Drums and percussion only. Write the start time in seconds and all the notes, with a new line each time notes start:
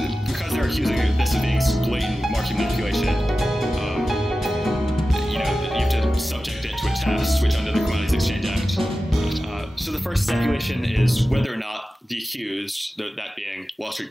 0.27 kick, hi-hat pedal, ride
0.62 kick, ride
0.85 ride
0.96 kick, ride
1.30 kick, hi-hat pedal, ride
1.65 kick, ride
2.00 kick, ride
2.34 kick, hi-hat pedal, ride
2.57 snare, ride
2.69 kick, hi-hat pedal, ride
2.91 ride
3.03 kick, ride
3.38 kick, hi-hat pedal, ride
3.60 ride
3.73 kick, ride
4.07 kick, ride
4.42 kick, hi-hat pedal, ride
4.64 ride
4.88 mid tom
4.98 mid tom
5.10 kick, crash
5.44 kick, hi-hat pedal, ride
5.79 kick, ride
6.13 kick, ride
6.48 kick, hi-hat pedal, ride
6.83 kick, ride
7.17 kick, ride
7.52 kick, hi-hat pedal, ride
7.75 ride
7.86 kick, ride
8.09 kick
8.21 snare
8.44 snare
8.56 snare, hi-hat pedal
8.79 snare
8.90 snare
9.12 kick, crash
9.59 closed hi-hat
9.81 closed hi-hat
9.93 closed hi-hat
10.27 closed hi-hat
10.62 closed hi-hat
10.84 closed hi-hat
10.96 closed hi-hat
11.31 closed hi-hat